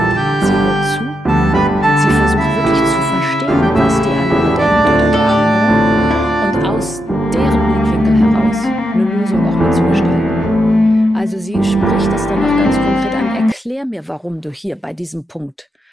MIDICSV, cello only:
0, 0, Header, 1, 2, 480
1, 0, Start_track
1, 0, Tempo, 556586
1, 361, Time_signature, 4, 2, 24, 8
1, 11660, End_track
2, 0, Start_track
2, 0, Title_t, "Cello"
2, 0, Program_c, 0, 42
2, 0, Note_on_c, 0, 52, 68
2, 97, Note_off_c, 0, 52, 0
2, 145, Note_on_c, 0, 50, 60
2, 818, Note_off_c, 0, 50, 0
2, 1077, Note_on_c, 0, 53, 61
2, 1301, Note_off_c, 0, 53, 0
2, 1313, Note_on_c, 0, 55, 78
2, 1422, Note_off_c, 0, 55, 0
2, 1557, Note_on_c, 0, 50, 70
2, 2002, Note_off_c, 0, 50, 0
2, 2032, Note_on_c, 0, 49, 65
2, 2957, Note_off_c, 0, 49, 0
2, 2984, Note_on_c, 0, 50, 64
2, 3092, Note_off_c, 0, 50, 0
2, 3097, Note_on_c, 0, 52, 69
2, 3154, Note_off_c, 0, 52, 0
2, 3210, Note_on_c, 0, 49, 69
2, 3905, Note_off_c, 0, 49, 0
2, 3941, Note_on_c, 0, 45, 60
2, 5593, Note_off_c, 0, 45, 0
2, 6120, Note_on_c, 0, 58, 77
2, 6842, Note_on_c, 0, 57, 83
2, 6855, Note_off_c, 0, 58, 0
2, 7096, Note_on_c, 0, 58, 86
2, 7109, Note_off_c, 0, 57, 0
2, 7446, Note_on_c, 0, 60, 79
2, 7459, Note_off_c, 0, 58, 0
2, 7572, Note_on_c, 0, 58, 86
2, 7585, Note_off_c, 0, 60, 0
2, 7691, Note_on_c, 0, 57, 77
2, 7703, Note_off_c, 0, 58, 0
2, 7799, Note_off_c, 0, 57, 0
2, 7804, Note_on_c, 0, 55, 79
2, 8045, Note_on_c, 0, 52, 73
2, 8058, Note_off_c, 0, 55, 0
2, 8393, Note_on_c, 0, 53, 71
2, 8406, Note_off_c, 0, 52, 0
2, 8530, Note_on_c, 0, 55, 83
2, 8543, Note_off_c, 0, 53, 0
2, 8644, Note_on_c, 0, 53, 69
2, 8657, Note_off_c, 0, 55, 0
2, 8760, Note_off_c, 0, 53, 0
2, 8766, Note_on_c, 0, 52, 72
2, 9009, Note_on_c, 0, 57, 74
2, 9022, Note_off_c, 0, 52, 0
2, 9725, Note_off_c, 0, 57, 0
2, 9964, Note_on_c, 0, 55, 80
2, 10668, Note_on_c, 0, 62, 93
2, 10681, Note_off_c, 0, 55, 0
2, 10907, Note_on_c, 0, 60, 90
2, 10920, Note_off_c, 0, 62, 0
2, 11395, Note_on_c, 0, 58, 88
2, 11408, Note_off_c, 0, 60, 0
2, 11511, Note_on_c, 0, 57, 77
2, 11524, Note_off_c, 0, 58, 0
2, 11626, Note_on_c, 0, 55, 75
2, 11639, Note_off_c, 0, 57, 0
2, 11660, Note_off_c, 0, 55, 0
2, 11660, End_track
0, 0, End_of_file